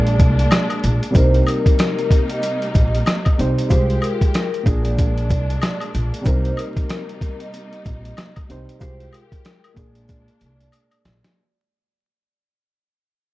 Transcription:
Already playing: A#1 A#2 G#3 A#3 D4 G#4 D5
0.07 closed hi-hat
0.19 C2, kick, closed hi-hat, shaker
0.39 closed hi-hat
0.51 cross-stick, snare, closed hi-hat, high woodblock, shaker
0.70 closed hi-hat, high woodblock
0.84 A#1, closed hi-hat, shaker
1.03 closed hi-hat
1.10 C3 G3 D#4, shaker
1.15 C2 C3 G3 A#3 D#4 A#4 C5, kick, closed hi-hat
1.34 closed hi-hat
1.47 A#4, closed hi-hat, high woodblock, shaker
1.66 kick, closed hi-hat
1.79 A#4, cross-stick, snare, closed hi-hat, shaker
1.99 closed hi-hat
2.11 kick, closed hi-hat, shaker
2.29 D#5, closed hi-hat
2.43 closed hi-hat, shaker
2.62 closed hi-hat
2.74 A#1, kick, closed hi-hat, shaker
2.95 closed hi-hat
3.06 cross-stick, snare, closed hi-hat, high woodblock, shaker
3.25 kick, closed hi-hat, high woodblock
3.38 C2 C3 G3 D#4 C5, closed hi-hat, shaker
3.58 closed hi-hat
3.69 C2 G#3 F4 G4 C5, kick, closed hi-hat, shaker
3.90 closed hi-hat
4.02 A#4, closed hi-hat, high woodblock, shaker
4.21 kick, closed hi-hat
4.34 A#4, cross-stick, snare, closed hi-hat, shaker
4.54 closed hi-hat
4.63 A#1 A#2 G#3 A#3 D4, kick, closed hi-hat, shaker
4.68 G#4
4.84 D5, closed hi-hat
4.98 kick, closed hi-hat, shaker
5.18 closed hi-hat
5.30 C2, kick, closed hi-hat, shaker
5.50 closed hi-hat
5.62 cross-stick, snare, closed hi-hat, high woodblock, shaker
5.80 closed hi-hat, high woodblock
5.94 A#1, closed hi-hat, shaker
6.14 closed hi-hat
6.21 C3 G3 D#4, shaker
6.26 C2 C3 G3 D#4 A#4 C5, kick, closed hi-hat
6.45 closed hi-hat
6.57 A#4, closed hi-hat, high woodblock, shaker
6.77 kick, closed hi-hat
6.89 A#4, cross-stick, snare, closed hi-hat, shaker
7.09 closed hi-hat
7.21 kick, closed hi-hat, shaker
7.40 D#5, closed hi-hat
7.53 closed hi-hat, shaker
7.73 closed hi-hat
7.85 A#1, kick, closed hi-hat, shaker
8.05 closed hi-hat
8.17 cross-stick, snare, closed hi-hat, high woodblock, shaker
8.36 kick, closed hi-hat, high woodblock
8.49 C2 C3 G3 D#4 C5, closed hi-hat, shaker
8.69 closed hi-hat
8.79 C2 G#3 F4 G4 C5, kick, closed hi-hat, shaker
9.00 closed hi-hat
9.13 A#4, closed hi-hat, high woodblock, shaker
9.32 kick, closed hi-hat
9.45 A#4, cross-stick, snare, closed hi-hat, shaker
9.64 closed hi-hat, high woodblock
9.74 A#1 A#2 A#3 D4, kick, closed hi-hat, shaker
9.79 G#4
9.95 D5, closed hi-hat
10.09 kick, closed hi-hat, shaker
10.28 closed hi-hat
10.40 C2, closed hi-hat, shaker
10.60 closed hi-hat
10.72 closed hi-hat, high woodblock, shaker
10.91 closed hi-hat, high woodblock
11.05 A#1, snare, closed hi-hat, shaker
11.24 snare, closed hi-hat

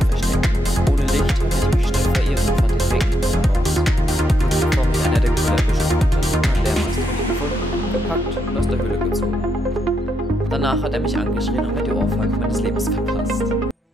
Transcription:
Already playing: G#3 C4
0.01 F4, kick, closed hi-hat
0.12 F1 G#4, closed hi-hat
0.23 F1 C5, open hi-hat
0.33 F1 G#4, closed hi-hat
0.44 F4, kick, clap, closed hi-hat
0.55 F1 G#4, closed hi-hat
0.65 F1 C5, open hi-hat
0.76 F1 G#4, closed hi-hat
0.87 F4, kick, closed hi-hat
0.98 F1 G#4, closed hi-hat
1.08 F1 C5, open hi-hat
1.19 F1 G#4, closed hi-hat
1.30 F4, kick, clap, closed hi-hat
1.40 F1 G#4, closed hi-hat
1.51 F1 C5, open hi-hat
1.62 F1 G#4, closed hi-hat
1.73 F4, kick, closed hi-hat
1.83 F1 G#4, closed hi-hat
1.94 F1 C5, open hi-hat
2.05 F1 G#4, closed hi-hat
2.15 F4, kick, clap, closed hi-hat
2.26 F1 G#4, closed hi-hat
2.37 F1 C5, open hi-hat
2.48 F1 G#4, closed hi-hat
2.58 F4, kick, closed hi-hat
2.69 F1 G#4, closed hi-hat
2.80 F1 C5, open hi-hat
2.90 F1 G#4, closed hi-hat
3.01 F4, kick, clap, closed hi-hat
3.12 F1 G#4, closed hi-hat
3.23 F1 C5, open hi-hat
3.33 F1 G#4, closed hi-hat
3.44 D#3 D#4 F4 G4 A#4, kick, closed hi-hat
3.55 D#2 F4, closed hi-hat
3.65 D#2 G4, open hi-hat
3.76 D#2 F4, closed hi-hat
3.87 D#4, kick, clap, closed hi-hat
3.97 D#2 F4, closed hi-hat
4.08 D#2 G4, open hi-hat
4.19 D#2 F4, closed hi-hat
4.30 D#4, kick, closed hi-hat
4.40 D#2 F4, closed hi-hat
4.51 D#2 G4, open hi-hat
4.62 D#2 F4, closed hi-hat
4.73 D#4, kick, clap, closed hi-hat
4.83 D#2 F4, closed hi-hat
4.94 D#2 G4, open hi-hat
5.05 D#2 F4, closed hi-hat
5.15 D#4, kick, closed hi-hat
5.26 D#2 F4, closed hi-hat
5.37 D#2 G4, open hi-hat
5.48 D#2 F4, closed hi-hat
5.58 D#4, kick, clap, closed hi-hat
5.69 D#2 F4, closed hi-hat
5.80 D#2 G4, open hi-hat
5.90 D#2 F4, closed hi-hat
6.01 D#4, kick, closed hi-hat
6.12 D#2 F4, closed hi-hat
6.23 D#1 G4, open hi-hat
6.33 D#2 F4, closed hi-hat
6.44 D#4, kick, snare, clap, closed hi-hat
6.55 D#2 F4, snare, closed hi-hat
6.65 D#2 G4, open hi-hat
6.76 D#2 F4, snare, open hi-hat
6.87 F1 G#3 C4 F4, downlifter
6.98 G#4
7.08 C5
7.19 G#4
7.30 F4
7.41 G#4
7.51 C5
7.62 G#4
7.73 F4
7.83 G#4
7.94 C5
8.05 G#4
8.15 F4
8.26 G#4
8.37 C5
8.47 G#4
8.58 F1 F4
8.69 G#4
8.80 C5
8.90 G#4
9.01 F4
9.12 G#4
9.22 C5
9.33 G#4
9.44 F4
9.55 G#4
9.65 C5
9.76 G#4
9.87 F4
9.98 G#4
10.08 C5
10.19 G#4
10.30 G#1 G#3 A#3 D#4
10.40 G#4
10.51 A#4
10.62 G#4
10.72 D#4
10.83 G#4
10.94 A#4
11.05 G#4
11.15 D#4
11.26 G#4
11.37 A#4
11.48 G#4
11.58 D#4
11.69 G#4
11.80 A#4
11.90 G#4
12.01 G#1 D#4
12.12 G#4
12.23 A#4
12.33 G#4
12.44 D#4
12.55 G#4
12.65 A#4
12.76 G#4
12.87 D#4
12.98 G#4
13.08 C5
13.19 D#5
13.30 C5
13.40 A#4
13.51 A#4
13.62 G#4

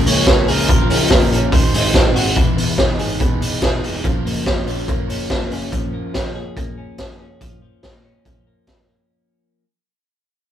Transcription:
Already playing: F3 C#4 G#4
0.06 C#2 G#3 A#3 C#4 F4 A#4 C#5, hi-hat pedal, open hi-hat
0.26 C#2 C#3 F3 G#3 C#4 F4 A#4, kick, snare, hi-hat pedal, open hi-hat
0.48 C#2 G#3 C#4 F4 G#4 A#4, hi-hat pedal, open hi-hat
0.68 F#1 F3 F#3 A#3 C#4 F4 A#4, kick, hi-hat pedal, open hi-hat
0.89 F#1 C#4 F4 A#4, hi-hat pedal, open hi-hat
1.10 F#1 F#3 A#3 C#4 F4 A#4, kick, snare, hi-hat pedal, open hi-hat
1.31 A#1 C#4 A#4, hi-hat pedal, open hi-hat
1.52 G#1 D#3 F#3 C4 F#4 C5, kick, hi-hat pedal, open hi-hat
1.73 G#1 F#3 G#3 C4 F#4, hi-hat pedal, open hi-hat
1.94 G#1 G#2 D#3 F#3 C4 F#4, kick, snare, hi-hat pedal, open hi-hat
2.15 G#1 F#3 C4 F#4, hi-hat pedal, open hi-hat
2.36 E1 E3 G#3 B3 D#4, kick, closed hi-hat
2.57 E1 B3, open hi-hat
2.78 E1 E3 G#3 B3 D#4, kick, snare, closed hi-hat
2.99 G#1 G#3 B3 D#4 G#4, open hi-hat
3.20 E1 E3 G#3 B3 D#4, kick, closed hi-hat
3.40 E1 G#3 B3 D#4, open hi-hat
3.61 E1 E3 G#3 B3 D#4 G#4, kick, snare, closed hi-hat
3.84 E1 D#4, open hi-hat
4.03 F#1 F3 F#3 A#3 C#4 F4, kick, closed hi-hat
4.25 F#1 A#3, open hi-hat
4.46 F#1 F#3 A#3 C#4 F4, kick, snare, closed hi-hat
4.67 A#1 A#3 C#4 F4, open hi-hat
4.88 F#1 F#3 A#3 C#4 F4, kick, closed hi-hat
5.09 F#1 A#3 C#4 F4, open hi-hat
5.30 F#1 F#3 A#3 C#4 F4, kick, snare, closed hi-hat
5.51 F#1 C#4, open hi-hat
5.72 F3, kick, closed hi-hat
5.94 A#3
6.14 C#4, kick, snare, closed hi-hat
6.35 G#4
6.57 A#3, kick, closed hi-hat
6.78 C#4
6.98 G#4, kick, snare, closed hi-hat
7.20 C#4
7.41 F3, kick, closed hi-hat
7.62 F3
7.83 G#3, kick, snare, closed hi-hat
7.94 A#3
8.05 C#4
8.25 F3, kick, closed hi-hat
8.47 A#3
8.67 C#4, kick, snare, closed hi-hat
8.89 A#3

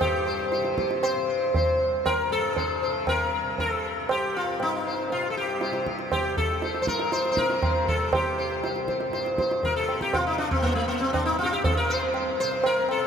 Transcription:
Already playing: C2 G2 C3
0.01 G2 G4, tabla na, tabla ge
0.26 C5
0.52 C5, tabla te
0.58 C3
0.64 tabla te
0.78 C5, tabla ke
0.91 tabla te
1.03 C5, tabla na
1.16 C3
1.54 C5, tabla tin, tabla ge
1.72 C2
2.06 A#4, tabla na, tabla ge
2.29 G2 A4
2.56 C5, tabla tin, tabla ge
2.82 C3 C5
3.07 A#4, tabla na, tabla ge
3.44 C3
3.58 A#4, tabla tin, tabla ge
3.72 A4
4.00 C2
4.09 G4, tabla na
4.37 F4
4.58 G2, tabla na
4.62 D#4
4.87 C5
5.10 C3 F4, tabla tin
5.30 A4
5.37 G4
5.61 C5, tabla te
5.71 C3, tabla te
5.86 tabla ke
5.99 tabla te
6.12 G4, tabla na, tabla ge
6.26 C2
6.37 A4, tabla ge
6.62 C5, tabla te
6.75 tabla te
6.82 G2 C5
6.87 A#4, tabla ke
6.99 tabla te
7.12 C5, tabla te
7.25 tabla te
7.31 C5
7.37 C3 A#4, tabla ke
7.50 tabla te
7.62 C5, tabla na, tabla ge
7.88 A4, tabla ge
7.95 C3
8.13 G4, tabla na, tabla ge
8.38 C5
8.51 C2
8.64 C5, tabla te
8.76 tabla te
8.88 C5, tabla ke
9.00 tabla te
9.07 G2
9.13 C5, tabla te
9.26 tabla te
9.38 C5, tabla ke
9.51 tabla te
9.63 C3 A#4, tabla tin, tabla ge
9.76 A4
9.89 tabla na
10.01 G4, tabla ke
10.13 F4, tabla na, tabla ge
10.18 C3
10.27 D#4
10.38 D4, tabla te
10.51 C4, tabla ge
10.62 A#3, tabla tin, tabla ge
10.74 C2 A3
10.88 A#3
11.01 C4
11.13 D4, tabla na, tabla ge
11.26 G2 D#4
11.39 F4
11.43 F4 G4
11.53 G4
11.64 A4, tabla tin, tabla ge
11.77 A#4
11.86 C3
11.90 C5
12.14 tabla na
12.40 C3 C5
12.64 A#4, tabla na
12.89 A4, tabla na
12.99 C2

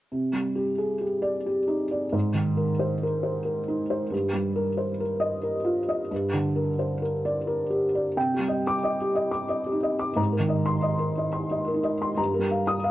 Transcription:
0.12 C3
0.33 G3
0.55 G4
0.78 G#4
1.01 G4
1.22 D5
1.47 G4
1.68 D#4
1.91 D5
2.13 G#2
2.34 D#3
2.57 A#4
2.79 C5
3.03 A#4
3.23 C5
3.45 A#4
3.68 D#4
3.90 C5
4.11 G2
4.33 G3
4.56 A#4
4.77 C5
5.00 A#4
5.20 D#5
5.43 A#4
5.64 F4
5.88 D#5
6.11 G2
6.33 D3
6.56 A#4
6.79 C5
7.02 A#4
7.25 D5
7.47 A#4
7.70 G4
7.95 D5
8.17 C3 G5
8.34 G4
8.39 G3
8.48 D#5
8.67 D6
8.83 D#5
9.01 G4
9.15 D#5
9.31 D6
9.49 D#5
9.66 G4
9.72 D#4
9.83 D#5
9.99 D6
10.16 G#2 A#5
10.32 A#4
10.39 D#3
10.49 D#5
10.66 C6
10.82 D#5
10.99 A#4
11.18 D#5
11.33 C6
11.51 D#5
11.68 A#4
11.74 D#4
11.84 D#5
12.02 C6
12.18 G2 A#5
12.34 A#4
12.39 G3
12.51 F5
12.67 D#6
12.84 F5

